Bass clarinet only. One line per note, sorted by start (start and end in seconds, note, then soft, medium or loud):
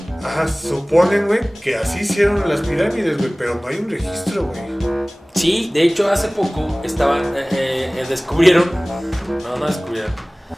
0.08 0.20 E2 medium
0.22 0.33 B1 loud
0.35 0.46 C2 loud
0.63 0.74 C#2 medium
0.90 1.01 C#2 loud
1.04 1.26 F#2 medium
1.71 1.76 E2 medium
1.83 1.95 E2 loud
2.24 2.35 E2 medium
2.37 2.48 B1 loud
2.51 2.62 C2 medium
2.64 2.98 C#2 loud
3.32 3.37 E2 soft
3.46 3.57 E2 medium
4.00 4.22 F#2 loud
4.41 4.52 E2 medium
4.53 4.65 B1 medium
4.67 4.78 C2 medium
4.81 5.03 C#2 loud
5.21 5.26 C#2 soft
5.34 5.57 C#2 medium
6.02 6.08 F#2 soft
6.16 6.27 F#2 loud
6.57 6.68 E2 medium
6.69 6.81 B1 medium
6.83 6.94 C2 medium
6.97 7.31 C#2 loud
7.65 7.70 E2 medium
7.78 7.89 E2 medium
8.32 8.55 F#2 loud
8.73 8.84 E2 loud
8.87 8.98 B1 loud
9.00 9.11 C2 medium
9.27 9.38 C#2 loud
9.55 9.65 C#2 medium
9.68 9.90 F#2 medium
10.35 10.40 E2 soft
10.49 10.54 E2 loud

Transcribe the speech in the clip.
Ajá, suponen, güey, que así hicieron las pirámides, güey, pero no hay un registro, güey. Sí, de hecho hace poco estaban, eh, eh, descubrieron, no, no descubrieron,